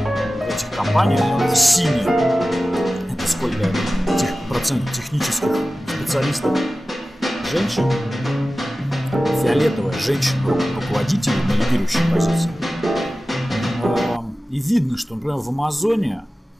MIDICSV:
0, 0, Header, 1, 4, 480
1, 0, Start_track
1, 0, Tempo, 336700
1, 231, Time_signature, 4, 2, 24, 8
1, 20199, End_track
2, 0, Start_track
2, 0, Title_t, "Upright piano"
2, 0, Program_c, 0, 0
2, 79, Note_on_c, 0, 73, 82
2, 237, Note_off_c, 0, 73, 0
2, 283, Note_on_c, 0, 72, 81
2, 553, Note_off_c, 0, 72, 0
2, 580, Note_on_c, 0, 75, 86
2, 672, Note_off_c, 0, 75, 0
2, 1244, Note_on_c, 0, 75, 81
2, 1476, Note_on_c, 0, 54, 61
2, 1491, Note_on_c, 0, 58, 56
2, 1498, Note_on_c, 0, 60, 60
2, 1503, Note_on_c, 0, 68, 66
2, 1512, Note_off_c, 0, 75, 0
2, 1524, Note_on_c, 0, 77, 85
2, 1679, Note_off_c, 0, 77, 0
2, 1727, Note_on_c, 0, 80, 93
2, 1933, Note_off_c, 0, 54, 0
2, 1940, Note_off_c, 0, 58, 0
2, 1944, Note_off_c, 0, 60, 0
2, 1947, Note_off_c, 0, 68, 0
2, 1962, Note_on_c, 0, 53, 77
2, 1972, Note_on_c, 0, 58, 71
2, 1977, Note_on_c, 0, 60, 67
2, 1982, Note_on_c, 0, 69, 87
2, 1993, Note_off_c, 0, 80, 0
2, 2007, Note_on_c, 0, 78, 99
2, 2125, Note_off_c, 0, 53, 0
2, 2130, Note_off_c, 0, 58, 0
2, 2132, Note_off_c, 0, 60, 0
2, 2135, Note_off_c, 0, 69, 0
2, 2160, Note_off_c, 0, 78, 0
2, 2184, Note_on_c, 0, 77, 80
2, 2461, Note_off_c, 0, 77, 0
2, 2472, Note_on_c, 0, 69, 64
2, 2632, Note_off_c, 0, 69, 0
2, 2663, Note_on_c, 0, 74, 86
2, 2919, Note_on_c, 0, 53, 78
2, 2929, Note_on_c, 0, 58, 73
2, 2935, Note_on_c, 0, 60, 75
2, 2940, Note_off_c, 0, 74, 0
2, 2944, Note_on_c, 0, 69, 87
2, 2962, Note_on_c, 0, 77, 117
2, 3117, Note_off_c, 0, 77, 0
2, 3145, Note_on_c, 0, 76, 90
2, 3374, Note_off_c, 0, 53, 0
2, 3379, Note_off_c, 0, 58, 0
2, 3381, Note_off_c, 0, 60, 0
2, 3386, Note_off_c, 0, 69, 0
2, 3411, Note_on_c, 0, 53, 74
2, 3421, Note_on_c, 0, 58, 67
2, 3426, Note_on_c, 0, 60, 68
2, 3432, Note_on_c, 0, 69, 83
2, 3573, Note_off_c, 0, 76, 0
2, 3859, Note_off_c, 0, 53, 0
2, 3864, Note_off_c, 0, 58, 0
2, 3867, Note_off_c, 0, 60, 0
2, 3870, Note_off_c, 0, 69, 0
2, 3891, Note_on_c, 0, 54, 66
2, 3896, Note_on_c, 0, 58, 63
2, 3908, Note_on_c, 0, 68, 73
2, 3909, Note_on_c, 0, 64, 61
2, 4048, Note_off_c, 0, 54, 0
2, 4050, Note_off_c, 0, 58, 0
2, 4056, Note_off_c, 0, 68, 0
2, 4057, Note_off_c, 0, 64, 0
2, 5802, Note_on_c, 0, 41, 78
2, 5812, Note_on_c, 0, 52, 69
2, 5813, Note_on_c, 0, 62, 70
2, 5814, Note_on_c, 0, 57, 67
2, 5820, Note_on_c, 0, 67, 85
2, 5962, Note_off_c, 0, 41, 0
2, 5967, Note_off_c, 0, 52, 0
2, 5968, Note_off_c, 0, 57, 0
2, 5968, Note_off_c, 0, 62, 0
2, 5971, Note_off_c, 0, 67, 0
2, 7724, Note_on_c, 0, 55, 59
2, 7732, Note_on_c, 0, 57, 55
2, 7736, Note_on_c, 0, 60, 52
2, 7741, Note_on_c, 0, 63, 56
2, 7746, Note_on_c, 0, 69, 66
2, 7883, Note_off_c, 0, 55, 0
2, 7887, Note_off_c, 0, 57, 0
2, 7889, Note_off_c, 0, 60, 0
2, 7891, Note_off_c, 0, 63, 0
2, 7894, Note_off_c, 0, 69, 0
2, 9163, Note_on_c, 0, 54, 59
2, 9167, Note_on_c, 0, 60, 55
2, 9171, Note_on_c, 0, 62, 52
2, 9183, Note_on_c, 0, 63, 54
2, 9184, Note_on_c, 0, 69, 61
2, 9322, Note_off_c, 0, 54, 0
2, 9324, Note_off_c, 0, 60, 0
2, 9326, Note_off_c, 0, 62, 0
2, 9332, Note_off_c, 0, 63, 0
2, 9333, Note_off_c, 0, 69, 0
2, 11072, Note_on_c, 0, 55, 54
2, 11080, Note_on_c, 0, 58, 54
2, 11087, Note_on_c, 0, 62, 52
2, 11090, Note_on_c, 0, 65, 53
2, 11100, Note_on_c, 0, 70, 64
2, 11237, Note_off_c, 0, 55, 0
2, 11241, Note_off_c, 0, 58, 0
2, 11244, Note_off_c, 0, 62, 0
2, 11246, Note_off_c, 0, 65, 0
2, 11251, Note_off_c, 0, 70, 0
2, 13010, Note_on_c, 0, 55, 64
2, 13018, Note_on_c, 0, 61, 51
2, 13019, Note_on_c, 0, 58, 57
2, 13026, Note_on_c, 0, 63, 55
2, 13030, Note_on_c, 0, 69, 64
2, 13458, Note_off_c, 0, 55, 0
2, 13462, Note_off_c, 0, 58, 0
2, 13462, Note_off_c, 0, 61, 0
2, 13466, Note_off_c, 0, 63, 0
2, 13468, Note_off_c, 0, 69, 0
2, 13482, Note_on_c, 0, 53, 56
2, 13491, Note_on_c, 0, 57, 55
2, 13493, Note_on_c, 0, 60, 53
2, 13499, Note_on_c, 0, 62, 55
2, 13503, Note_on_c, 0, 69, 67
2, 13642, Note_off_c, 0, 53, 0
2, 13646, Note_off_c, 0, 57, 0
2, 13648, Note_off_c, 0, 60, 0
2, 13651, Note_off_c, 0, 62, 0
2, 13653, Note_off_c, 0, 69, 0
2, 14926, Note_on_c, 0, 53, 61
2, 14938, Note_on_c, 0, 57, 56
2, 14943, Note_on_c, 0, 60, 57
2, 14944, Note_on_c, 0, 62, 59
2, 14951, Note_on_c, 0, 69, 72
2, 15084, Note_off_c, 0, 53, 0
2, 15090, Note_off_c, 0, 57, 0
2, 15093, Note_off_c, 0, 60, 0
2, 15093, Note_off_c, 0, 62, 0
2, 15097, Note_off_c, 0, 69, 0
2, 17323, Note_on_c, 0, 53, 62
2, 17325, Note_on_c, 0, 57, 53
2, 17331, Note_on_c, 0, 62, 58
2, 17336, Note_on_c, 0, 64, 57
2, 17343, Note_on_c, 0, 67, 69
2, 17484, Note_off_c, 0, 53, 0
2, 17484, Note_off_c, 0, 57, 0
2, 17487, Note_off_c, 0, 62, 0
2, 17490, Note_off_c, 0, 64, 0
2, 17493, Note_off_c, 0, 67, 0
2, 18287, Note_on_c, 0, 53, 69
2, 18292, Note_on_c, 0, 57, 65
2, 18299, Note_on_c, 0, 62, 61
2, 18304, Note_on_c, 0, 64, 59
2, 18307, Note_on_c, 0, 67, 73
2, 18445, Note_off_c, 0, 53, 0
2, 18448, Note_off_c, 0, 57, 0
2, 18452, Note_off_c, 0, 62, 0
2, 18454, Note_off_c, 0, 64, 0
2, 18456, Note_off_c, 0, 67, 0
2, 19720, Note_on_c, 0, 53, 70
2, 19724, Note_on_c, 0, 55, 60
2, 19733, Note_on_c, 0, 58, 62
2, 19736, Note_on_c, 0, 62, 64
2, 19741, Note_on_c, 0, 67, 73
2, 19883, Note_off_c, 0, 53, 0
2, 19885, Note_off_c, 0, 55, 0
2, 19889, Note_off_c, 0, 58, 0
2, 19890, Note_off_c, 0, 62, 0
2, 19893, Note_off_c, 0, 67, 0
2, 20199, End_track
3, 0, Start_track
3, 0, Title_t, "Upright bass"
3, 0, Program_c, 1, 32
3, 0, Note_on_c, 1, 32, 81
3, 208, Note_off_c, 1, 32, 0
3, 214, Note_on_c, 1, 33, 82
3, 366, Note_off_c, 1, 33, 0
3, 366, Note_on_c, 1, 31, 58
3, 517, Note_off_c, 1, 31, 0
3, 526, Note_on_c, 1, 27, 66
3, 686, Note_off_c, 1, 27, 0
3, 698, Note_on_c, 1, 34, 83
3, 1168, Note_off_c, 1, 34, 0
3, 1180, Note_on_c, 1, 32, 91
3, 1649, Note_off_c, 1, 32, 0
3, 1657, Note_on_c, 1, 36, 89
3, 2127, Note_off_c, 1, 36, 0
3, 2135, Note_on_c, 1, 31, 84
3, 2606, Note_off_c, 1, 31, 0
3, 2616, Note_on_c, 1, 38, 84
3, 3086, Note_off_c, 1, 38, 0
3, 3094, Note_on_c, 1, 36, 87
3, 3248, Note_off_c, 1, 36, 0
3, 3248, Note_on_c, 1, 34, 59
3, 3391, Note_off_c, 1, 34, 0
3, 3399, Note_on_c, 1, 31, 73
3, 3560, Note_off_c, 1, 31, 0
3, 3572, Note_on_c, 1, 41, 94
3, 4043, Note_off_c, 1, 41, 0
3, 4054, Note_on_c, 1, 42, 83
3, 4524, Note_off_c, 1, 42, 0
3, 4539, Note_on_c, 1, 40, 92
3, 4993, Note_off_c, 1, 40, 0
3, 5002, Note_on_c, 1, 44, 87
3, 5473, Note_off_c, 1, 44, 0
3, 5482, Note_on_c, 1, 42, 93
3, 5957, Note_off_c, 1, 42, 0
3, 6285, Note_on_c, 1, 45, 67
3, 6456, Note_off_c, 1, 45, 0
3, 6478, Note_on_c, 1, 50, 77
3, 6751, Note_off_c, 1, 50, 0
3, 6760, Note_on_c, 1, 48, 75
3, 6933, Note_off_c, 1, 48, 0
3, 8204, Note_on_c, 1, 45, 56
3, 8375, Note_off_c, 1, 45, 0
3, 8397, Note_on_c, 1, 51, 85
3, 8667, Note_off_c, 1, 51, 0
3, 8675, Note_on_c, 1, 48, 83
3, 8784, Note_off_c, 1, 48, 0
3, 10811, Note_on_c, 1, 46, 72
3, 11076, Note_off_c, 1, 46, 0
3, 11085, Note_on_c, 1, 48, 108
3, 11279, Note_off_c, 1, 48, 0
3, 11279, Note_on_c, 1, 46, 77
3, 11434, Note_off_c, 1, 46, 0
3, 11434, Note_on_c, 1, 45, 71
3, 11597, Note_off_c, 1, 45, 0
3, 11597, Note_on_c, 1, 48, 78
3, 11767, Note_off_c, 1, 48, 0
3, 11767, Note_on_c, 1, 49, 81
3, 12034, Note_off_c, 1, 49, 0
3, 12042, Note_on_c, 1, 41, 60
3, 12214, Note_off_c, 1, 41, 0
3, 12241, Note_on_c, 1, 46, 69
3, 12515, Note_off_c, 1, 46, 0
3, 12523, Note_on_c, 1, 49, 92
3, 12721, Note_off_c, 1, 49, 0
3, 12721, Note_on_c, 1, 48, 83
3, 12994, Note_off_c, 1, 48, 0
3, 13002, Note_on_c, 1, 49, 96
3, 13174, Note_off_c, 1, 49, 0
3, 13208, Note_on_c, 1, 48, 77
3, 13470, Note_off_c, 1, 48, 0
3, 13479, Note_on_c, 1, 46, 82
3, 13680, Note_off_c, 1, 46, 0
3, 13680, Note_on_c, 1, 45, 76
3, 13952, Note_off_c, 1, 45, 0
3, 13960, Note_on_c, 1, 48, 81
3, 14133, Note_off_c, 1, 48, 0
3, 14165, Note_on_c, 1, 50, 80
3, 14440, Note_off_c, 1, 50, 0
3, 14449, Note_on_c, 1, 48, 86
3, 14894, Note_off_c, 1, 48, 0
3, 15126, Note_on_c, 1, 48, 72
3, 15845, Note_off_c, 1, 48, 0
3, 15885, Note_on_c, 1, 46, 78
3, 16057, Note_off_c, 1, 46, 0
3, 16086, Note_on_c, 1, 48, 70
3, 16370, Note_off_c, 1, 48, 0
3, 17040, Note_on_c, 1, 52, 101
3, 17762, Note_off_c, 1, 52, 0
3, 17799, Note_on_c, 1, 50, 96
3, 17974, Note_off_c, 1, 50, 0
3, 17999, Note_on_c, 1, 52, 85
3, 18177, Note_off_c, 1, 52, 0
3, 18966, Note_on_c, 1, 48, 82
3, 19251, Note_off_c, 1, 48, 0
3, 19262, Note_on_c, 1, 45, 89
3, 19426, Note_off_c, 1, 45, 0
3, 19451, Note_on_c, 1, 46, 96
3, 19729, Note_off_c, 1, 46, 0
3, 19737, Note_on_c, 1, 38, 68
3, 19904, Note_off_c, 1, 38, 0
3, 19927, Note_on_c, 1, 41, 73
3, 20199, Note_off_c, 1, 41, 0
3, 20199, End_track
4, 0, Start_track
4, 0, Title_t, "Drums"
4, 220, Note_on_c, 9, 25, 53
4, 220, Note_on_c, 9, 38, 46
4, 222, Note_on_c, 9, 36, 24
4, 362, Note_off_c, 9, 38, 0
4, 365, Note_off_c, 9, 36, 0
4, 702, Note_on_c, 9, 36, 27
4, 704, Note_on_c, 9, 38, 62
4, 706, Note_on_c, 9, 44, 55
4, 845, Note_off_c, 9, 36, 0
4, 847, Note_off_c, 9, 38, 0
4, 848, Note_off_c, 9, 44, 0
4, 1017, Note_on_c, 9, 38, 43
4, 1159, Note_off_c, 9, 38, 0
4, 1184, Note_on_c, 9, 36, 24
4, 1190, Note_off_c, 9, 25, 0
4, 1190, Note_on_c, 9, 25, 50
4, 1190, Note_on_c, 9, 38, 49
4, 1326, Note_off_c, 9, 36, 0
4, 1332, Note_off_c, 9, 38, 0
4, 1659, Note_on_c, 9, 38, 69
4, 1660, Note_on_c, 9, 44, 53
4, 1802, Note_off_c, 9, 38, 0
4, 1803, Note_off_c, 9, 44, 0
4, 1965, Note_on_c, 9, 38, 44
4, 2108, Note_off_c, 9, 38, 0
4, 2142, Note_on_c, 9, 36, 20
4, 2145, Note_off_c, 9, 25, 0
4, 2145, Note_on_c, 9, 25, 51
4, 2145, Note_on_c, 9, 38, 47
4, 2285, Note_off_c, 9, 36, 0
4, 2288, Note_off_c, 9, 38, 0
4, 2621, Note_on_c, 9, 36, 20
4, 2623, Note_on_c, 9, 38, 64
4, 2625, Note_on_c, 9, 44, 53
4, 2764, Note_off_c, 9, 36, 0
4, 2766, Note_off_c, 9, 38, 0
4, 2767, Note_off_c, 9, 44, 0
4, 3101, Note_on_c, 9, 36, 26
4, 3102, Note_off_c, 9, 25, 0
4, 3102, Note_on_c, 9, 25, 54
4, 3102, Note_on_c, 9, 38, 50
4, 3244, Note_off_c, 9, 36, 0
4, 3244, Note_off_c, 9, 38, 0
4, 3262, Note_on_c, 9, 38, 30
4, 3404, Note_off_c, 9, 38, 0
4, 3422, Note_on_c, 9, 38, 49
4, 3565, Note_off_c, 9, 38, 0
4, 3581, Note_on_c, 9, 36, 25
4, 3582, Note_on_c, 9, 38, 68
4, 3583, Note_on_c, 9, 44, 53
4, 3724, Note_off_c, 9, 36, 0
4, 3724, Note_off_c, 9, 38, 0
4, 3726, Note_off_c, 9, 44, 0
4, 3887, Note_on_c, 9, 38, 44
4, 4030, Note_off_c, 9, 38, 0
4, 4062, Note_on_c, 9, 36, 25
4, 4065, Note_off_c, 9, 25, 0
4, 4065, Note_on_c, 9, 25, 55
4, 4065, Note_on_c, 9, 38, 47
4, 4204, Note_off_c, 9, 36, 0
4, 4207, Note_off_c, 9, 38, 0
4, 4540, Note_on_c, 9, 36, 19
4, 4542, Note_on_c, 9, 38, 66
4, 4543, Note_on_c, 9, 44, 55
4, 4682, Note_off_c, 9, 36, 0
4, 4685, Note_off_c, 9, 38, 0
4, 4686, Note_off_c, 9, 44, 0
4, 4841, Note_on_c, 9, 38, 42
4, 4984, Note_off_c, 9, 38, 0
4, 5015, Note_on_c, 9, 48, 57
4, 5158, Note_off_c, 9, 48, 0
4, 5176, Note_on_c, 9, 47, 67
4, 5318, Note_off_c, 9, 47, 0
4, 5330, Note_on_c, 9, 38, 88
4, 5472, Note_off_c, 9, 38, 0
4, 5502, Note_on_c, 9, 38, 59
4, 5503, Note_on_c, 9, 44, 62
4, 5645, Note_off_c, 9, 38, 0
4, 5646, Note_off_c, 9, 44, 0
4, 5799, Note_on_c, 9, 49, 84
4, 5800, Note_on_c, 9, 36, 77
4, 5942, Note_off_c, 9, 49, 0
4, 5943, Note_off_c, 9, 36, 0
4, 5972, Note_off_c, 9, 25, 0
4, 5972, Note_on_c, 9, 25, 47
4, 5972, Note_on_c, 9, 38, 43
4, 6114, Note_off_c, 9, 38, 0
4, 6457, Note_on_c, 9, 38, 58
4, 6600, Note_off_c, 9, 38, 0
4, 6935, Note_off_c, 9, 25, 0
4, 6935, Note_on_c, 9, 25, 49
4, 6935, Note_on_c, 9, 38, 48
4, 7077, Note_off_c, 9, 38, 0
4, 7415, Note_on_c, 9, 38, 64
4, 7557, Note_off_c, 9, 38, 0
4, 7894, Note_off_c, 9, 25, 0
4, 7894, Note_on_c, 9, 25, 47
4, 7894, Note_on_c, 9, 38, 46
4, 8037, Note_off_c, 9, 38, 0
4, 8375, Note_on_c, 9, 38, 63
4, 8518, Note_off_c, 9, 38, 0
4, 8682, Note_on_c, 9, 38, 40
4, 8824, Note_off_c, 9, 38, 0
4, 8860, Note_off_c, 9, 25, 0
4, 8860, Note_on_c, 9, 25, 43
4, 8860, Note_on_c, 9, 38, 46
4, 9003, Note_off_c, 9, 38, 0
4, 9334, Note_on_c, 9, 38, 63
4, 9477, Note_off_c, 9, 38, 0
4, 9814, Note_off_c, 9, 25, 0
4, 9814, Note_on_c, 9, 25, 42
4, 9814, Note_on_c, 9, 38, 43
4, 9956, Note_off_c, 9, 38, 0
4, 10293, Note_on_c, 9, 38, 64
4, 10436, Note_off_c, 9, 38, 0
4, 10599, Note_on_c, 9, 38, 42
4, 10742, Note_off_c, 9, 38, 0
4, 10770, Note_off_c, 9, 25, 0
4, 10770, Note_on_c, 9, 25, 55
4, 10770, Note_on_c, 9, 38, 51
4, 10912, Note_off_c, 9, 38, 0
4, 11259, Note_on_c, 9, 38, 62
4, 11402, Note_off_c, 9, 38, 0
4, 11562, Note_on_c, 9, 38, 41
4, 11704, Note_off_c, 9, 38, 0
4, 11745, Note_off_c, 9, 25, 0
4, 11745, Note_on_c, 9, 25, 52
4, 11745, Note_on_c, 9, 38, 43
4, 11887, Note_off_c, 9, 38, 0
4, 12227, Note_on_c, 9, 38, 63
4, 12370, Note_off_c, 9, 38, 0
4, 12707, Note_off_c, 9, 25, 0
4, 12707, Note_on_c, 9, 25, 49
4, 12707, Note_on_c, 9, 38, 46
4, 12849, Note_off_c, 9, 38, 0
4, 13187, Note_on_c, 9, 38, 62
4, 13330, Note_off_c, 9, 38, 0
4, 13492, Note_on_c, 9, 38, 41
4, 13634, Note_off_c, 9, 38, 0
4, 13669, Note_off_c, 9, 25, 0
4, 13669, Note_on_c, 9, 25, 51
4, 13669, Note_on_c, 9, 38, 47
4, 13811, Note_off_c, 9, 38, 0
4, 14142, Note_on_c, 9, 38, 66
4, 14284, Note_off_c, 9, 38, 0
4, 14448, Note_on_c, 9, 38, 41
4, 14590, Note_off_c, 9, 38, 0
4, 14620, Note_off_c, 9, 25, 0
4, 14620, Note_on_c, 9, 25, 52
4, 14620, Note_on_c, 9, 38, 47
4, 14762, Note_off_c, 9, 38, 0
4, 15100, Note_on_c, 9, 38, 68
4, 15243, Note_off_c, 9, 38, 0
4, 15402, Note_on_c, 9, 38, 40
4, 15544, Note_off_c, 9, 38, 0
4, 15582, Note_off_c, 9, 25, 0
4, 15582, Note_on_c, 9, 25, 54
4, 15582, Note_on_c, 9, 38, 45
4, 15724, Note_off_c, 9, 38, 0
4, 16064, Note_on_c, 9, 38, 65
4, 16207, Note_off_c, 9, 38, 0
4, 16367, Note_on_c, 9, 38, 42
4, 16509, Note_off_c, 9, 38, 0
4, 16541, Note_off_c, 9, 25, 0
4, 16541, Note_on_c, 9, 25, 55
4, 16541, Note_on_c, 9, 38, 49
4, 16684, Note_off_c, 9, 38, 0
4, 17024, Note_on_c, 9, 38, 67
4, 17166, Note_off_c, 9, 38, 0
4, 17509, Note_off_c, 9, 25, 0
4, 17509, Note_on_c, 9, 25, 50
4, 17509, Note_on_c, 9, 38, 51
4, 17651, Note_off_c, 9, 38, 0
4, 17987, Note_on_c, 9, 38, 67
4, 18129, Note_off_c, 9, 38, 0
4, 18287, Note_on_c, 9, 38, 42
4, 18429, Note_off_c, 9, 38, 0
4, 18464, Note_off_c, 9, 25, 0
4, 18464, Note_on_c, 9, 25, 48
4, 18464, Note_on_c, 9, 38, 53
4, 18607, Note_off_c, 9, 38, 0
4, 18940, Note_on_c, 9, 38, 66
4, 19082, Note_off_c, 9, 38, 0
4, 19244, Note_on_c, 9, 38, 45
4, 19387, Note_off_c, 9, 38, 0
4, 19414, Note_off_c, 9, 25, 0
4, 19414, Note_on_c, 9, 25, 47
4, 19414, Note_on_c, 9, 38, 46
4, 19556, Note_off_c, 9, 38, 0
4, 19897, Note_on_c, 9, 38, 65
4, 20039, Note_off_c, 9, 38, 0
4, 20199, Note_off_c, 9, 25, 0
4, 20199, End_track
0, 0, End_of_file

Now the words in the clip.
в этих компаниях синяя. Это сколько тех, процент технических специалистов женщин, фиолетовая женщин руководителей на лидирующих позициях. И видно, что, например, в Амазоне